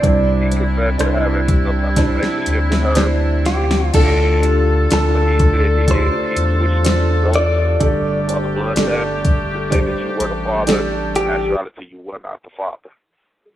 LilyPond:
<<
  \new Staff \with { instrumentName = "Clean electric guitar" } { \time 4/4 \key d \minor \tempo 4 = 62 d''2. r8 g'8 | a'4 a'4 c''4. d''8~ | d''4. r2 g'8 | }
  \new Staff \with { instrumentName = "Felt piano" } { \time 4/4 \key d \minor <d' e' c''>4 <d' e' c''>4 <d' e' c''>4 <d' e' c''>4 | <d' f' a'>8 <d' f' g'>8 <d' f' a'>4 <d' f' g'>4 <d' f' c''>4 | <d' g' a'>8 <d' g' c''>8 <d' g' a'>4 <d' g' c''>4 <d' g' a'>4 | }
  \new Staff \with { instrumentName = "Felt piano" } { \clef bass \time 4/4 \key d \minor g,4. r2 r8 | a,4. r2 r8 | <g, d>4. r2 r8 | }
  \new Staff \with { instrumentName = "Steel-string acoustic guitar" } { \time 4/4 \key d \minor c8 c'8 d'8 g'8 d'8 c'8 d'8 c'8 | d8 f'8 d'8 a'8 a8 f'8 a'8 f'8 | g,8 g'8 d'8 a'8 g8 g'8 a'8 g'8 | }
  \new Staff \with { instrumentName = "Woodwind section" } { \time 4/4 \key d \minor <c c' d' e'>1 | <d d' f' a'>1 | <a g'>1 | }
  \new Staff \with { instrumentName = "Sub bass" } { \clef bass \time 4/4 \key d \minor c,4 c,4~ c,16 r16 d,4. | d,4 d,4~ d,16 r16 e,4. | g,,4 g,,4~ g,,16 r16 a,,4. | }
  \new DrumStaff \with { instrumentName = "Drums" } \drummode { \time 4/4 <hh bd>8 hh8 <hh ss>8 <hh bd>8 <hh bd sn>16 sn16 hh16 sn16 <hh sn>8 <hh sn>16 sn16 | <cymc hh bd>8 hh8 <hh sn>8 <hh bd>8 <hh bd>8 hh8 <hh sn>8 hh8 | <hh bd>8 hh8 <hh sn>8 <hh bd>8 <hh bd>8 hh8 <hh sn>8 hh8 | }
>>